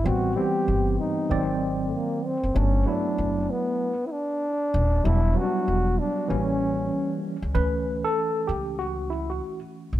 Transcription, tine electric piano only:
0.04 0.31 E3 medium
0.04 0.32 G3 medium
0.04 0.32 B3 medium
0.04 0.32 C4 medium
0.35 1.29 E3 medium
0.35 1.30 G3 medium
0.35 1.30 B3 medium
0.35 1.30 C4 medium
1.29 2.36 D#3 medium
1.29 2.36 F#3 medium
1.29 2.37 C4 medium
1.29 2.37 D5 medium
2.55 2.82 F#3 medium
2.55 2.82 A3 medium
2.55 2.82 B3 medium
2.55 2.83 D4 medium
2.86 3.92 F#3 medium
2.86 3.93 A3 medium
2.86 3.93 B3 medium
2.86 3.93 E4 medium
5.04 5.31 F#3 medium
5.04 5.32 G3 medium
5.04 5.32 B3 medium
5.04 5.33 D4 medium
5.35 6.29 F#3 medium
5.35 6.28 G3 medium
5.35 6.30 B3 medium
5.35 5.44 C#4 medium
5.43 6.33 D4 medium
6.28 7.35 E3 medium
6.28 7.36 G3 medium
6.28 7.36 A#3 medium
6.28 7.36 C#4 medium
7.54 10.00 E3 medium
7.54 10.00 A3 soft
7.54 10.00 C#4 medium
7.54 8.06 B4 loud
8.04 8.50 A4 medium
8.47 8.80 G4 medium
8.79 9.11 F#4 medium
9.10 9.30 E4 medium
9.30 9.59 F#4 medium

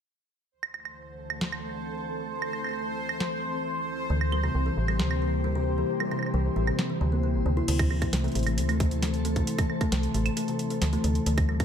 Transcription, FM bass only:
4.10 4.49 D2 loud
4.55 4.70 C2 medium
4.77 5.01 A1 medium
5.00 5.83 D2 medium
6.34 6.49 C2 medium
6.56 6.71 A1 medium
7.01 7.36 D2 medium
7.35 7.42 A1 loud
7.46 7.61 D2 medium
7.68 8.07 D2 loud
8.13 8.28 C2 medium
8.35 8.59 A1 medium
8.58 9.42 D2 medium
9.92 10.07 C2 medium
10.14 10.30 A1 medium
10.82 10.97 D2 medium
11.04 11.19 D2 medium
11.26 11.65 D2 medium

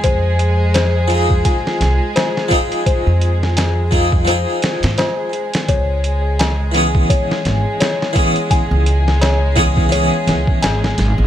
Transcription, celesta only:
0.04 0.38 C5 loud
0.75 0.97 C5 loud
1.45 2.12 G#5 medium
2.16 2.49 C5 medium
2.86 3.09 C5 medium
3.57 4.24 G#5 medium
4.28 4.61 C5 loud
4.98 5.20 C5 loud
5.69 5.91 C#5 loud
6.39 7.07 G#5 medium
7.10 7.43 C#5 medium
7.80 8.03 C#5 medium
8.51 9.18 G#5 medium
9.22 9.55 C#5 medium
9.92 10.14 C#5 loud
10.62 11.27 G#5 medium

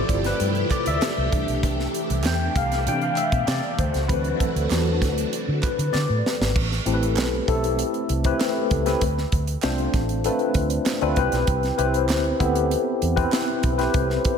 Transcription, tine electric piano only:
0.00 1.28 F3 medium
0.00 1.28 A3 medium
0.00 1.29 C4 medium
0.00 1.34 A4 medium
0.00 0.27 C5 medium
0.00 0.72 D5 loud
0.26 0.73 B4 loud
0.72 0.87 D5 loud
0.87 1.75 E5 loud
1.32 1.73 E3 medium
1.32 1.74 A3 soft
1.32 1.74 D4 medium
2.26 2.57 G5 loud
2.57 2.88 F5 loud
2.87 3.15 E3 medium
2.87 3.15 A3 soft
2.87 3.15 D4 medium
2.87 3.03 G5 loud
3.03 3.18 F5 medium
3.17 3.49 E5 medium
3.48 3.80 D5 loud
3.79 4.11 C5 medium
4.08 6.51 E3 medium
4.08 6.51 F#3 medium
4.08 6.51 C4 medium
4.08 4.41 B4 loud
4.39 4.68 A4 medium
5.62 5.94 B4 medium
5.93 6.51 D5 loud
6.86 7.37 A3 medium
6.86 7.37 C4 medium
6.86 7.38 E4 medium
6.86 7.38 G4 medium
6.86 6.93 A4 medium
6.94 7.41 B4 medium
7.48 8.12 A3 medium
7.48 8.12 C4 medium
7.48 8.12 E4 medium
7.48 8.12 G4 medium
7.48 8.12 A4 loud
8.25 8.76 A3 loud
8.25 8.76 C4 medium
8.25 8.76 E4 medium
8.25 8.77 G4 medium
8.25 8.77 B4 loud
8.86 9.01 A3 medium
8.86 9.01 C4 medium
8.86 9.01 E4 medium
8.86 9.02 G4 medium
8.86 9.02 B4 loud
9.62 10.14 A3 loud
9.62 10.14 C4 medium
9.62 10.14 D4 loud
9.62 10.14 F4 medium
9.62 10.15 C5 loud
10.25 10.89 A3 medium
10.25 10.89 C4 medium
10.25 10.89 D4 medium
10.25 10.89 F4 medium
10.25 10.89 B4 loud
11.02 11.17 A3 loud
11.02 11.17 C4 loud
11.02 11.17 D4 loud
11.02 11.17 F4 loud
11.02 11.17 B4 loud
11.18 11.69 C4 medium
11.18 11.69 E4 medium
11.18 11.69 G4 medium
11.18 11.69 B4 medium
11.18 11.69 C5 loud
11.78 12.30 C4 medium
11.78 12.30 E4 medium
11.78 12.30 G4 medium
11.78 12.29 B4 medium
11.78 12.30 C5 loud
12.40 13.04 B3 loud
12.40 13.04 C4 medium
12.40 13.04 E4 medium
12.40 13.05 G4 medium
12.40 13.04 A4 medium
13.16 13.68 C4 loud
13.16 13.68 E4 medium
13.16 13.68 G4 medium
13.16 13.68 B4 loud
13.16 13.68 C5 loud
13.78 14.38 C4 medium
13.78 14.38 E4 medium
13.78 14.38 G4 medium
13.78 14.38 B4 medium
13.78 14.38 C5 loud

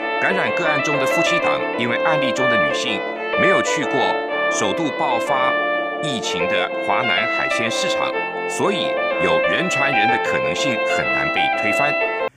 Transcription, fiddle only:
0.00 0.32 A4 loud
0.31 0.49 B4 loud
0.47 0.64 C5 loud
0.66 0.81 D5 medium
0.79 0.95 E5 medium
0.94 1.12 C5 loud
1.11 1.28 E5 loud
1.26 1.41 D5 loud
1.41 1.58 C5 loud
1.59 1.75 A4 medium
1.74 1.91 B4 medium
1.90 2.37 C5 loud
2.37 2.72 D5 loud
2.71 2.86 C5 medium
2.86 3.17 B4 medium
3.18 3.35 A4 medium
3.33 3.66 D5 loud
3.66 3.81 B4 medium
3.83 4.27 A4 loud
4.30 4.65 D5 medium
4.64 4.79 C5 medium
4.77 5.12 B4 loud
5.11 5.26 C5 loud
5.27 6.04 D5 medium
6.23 6.42 A4 medium
6.40 6.70 C5 medium
6.71 7.05 C5 medium
7.03 7.19 F5 loud
7.17 7.52 E5 loud
7.51 7.67 D5 medium
7.66 8.13 C5 medium
8.13 8.31 A4 medium
8.33 8.66 A4 medium
8.64 8.98 C5 medium
8.97 9.12 D5 loud
9.11 9.45 C5 loud
9.44 9.59 D5 medium
9.60 9.94 E5 medium
9.93 10.10 G5 loud
10.09 10.26 A4 loud
10.25 10.54 C5 loud
10.55 10.91 C5 loud
10.90 11.03 F5 loud
11.04 11.38 E5 loud
11.36 11.54 G5 medium
11.53 12.02 E5 loud
12.01 12.21 A4 medium
12.20 12.28 C5 loud

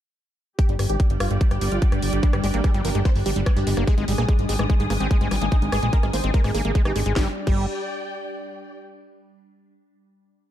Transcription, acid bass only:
2.23 2.28 G3 medium
2.33 2.36 G3 medium
2.44 2.46 G#3 loud
2.54 2.61 A#3 medium
2.64 2.71 G3 medium
2.74 2.81 G3 loud
2.85 2.89 F3 medium
2.95 3.00 G#3 medium
3.05 3.10 G3 medium
3.26 3.30 G3 medium
3.36 3.41 G3 medium
3.46 3.51 G3 medium
3.57 3.59 G3 medium
3.67 3.70 G#3 loud
3.77 3.84 A#3 medium
3.87 3.94 G#3 medium
3.98 4.05 G#3 loud
4.08 4.13 G3 medium
4.18 4.23 A#3 medium
4.29 4.33 G#3 medium
4.49 4.54 G#3 medium
4.59 4.64 G#3 medium
4.70 4.74 G#3 medium
4.80 4.83 G#3 medium
4.90 4.93 A#3 loud
5.00 5.07 C4 medium
5.11 5.18 G#3 medium
5.21 5.28 G#3 loud
5.31 5.36 G3 medium
5.42 5.46 A#3 medium
5.52 5.56 G#3 medium
5.72 5.77 G#3 medium
5.83 5.87 G#3 medium
5.93 5.98 G#3 medium
6.03 6.06 G#3 medium
6.13 6.16 A#3 loud
6.24 6.31 C4 medium
6.34 6.41 G#3 medium
6.44 6.51 G#3 loud
6.55 6.62 A#3 medium
6.65 6.72 A#3 medium
6.75 6.82 G#3 medium
6.85 6.92 D#4 medium
6.96 7.00 G#3 medium
7.06 7.13 G#3 medium
7.16 7.28 G3 medium
7.47 7.66 G3 medium

